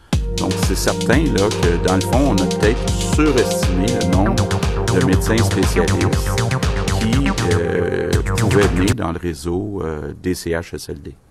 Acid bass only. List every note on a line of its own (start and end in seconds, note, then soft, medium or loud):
4.13 4.20 A#2 medium
4.26 4.32 G3 loud
4.38 4.45 G2 medium
4.51 4.57 G2 loud
4.63 4.70 G2 medium
4.76 4.86 G2 medium
4.88 4.99 A#2 loud
5.01 5.07 C3 medium
5.13 5.20 G2 medium
5.26 5.32 G2 medium
5.38 5.49 G2 loud
5.51 5.55 G2 medium
5.63 5.70 A#2 medium
5.76 5.82 G3 loud
5.88 5.95 G2 loud
6.01 6.07 G2 loud
6.13 6.20 G2 medium
6.26 6.36 G2 medium
6.38 6.49 A#2 medium
6.51 6.57 C3 loud
6.63 6.70 G2 medium
6.76 6.82 G2 medium
6.88 6.99 G2 loud
7.01 7.05 G2 medium
7.13 7.20 A#2 medium
7.26 7.32 G3 loud
7.38 7.45 A#2 medium
7.51 7.57 G2 medium
8.13 8.20 G2 medium
8.26 8.36 G2 medium
8.38 8.49 A#2 loud
8.51 8.57 C3 loud
8.63 8.70 G2 medium
8.76 8.82 G2 medium
8.88 8.93 G2 loud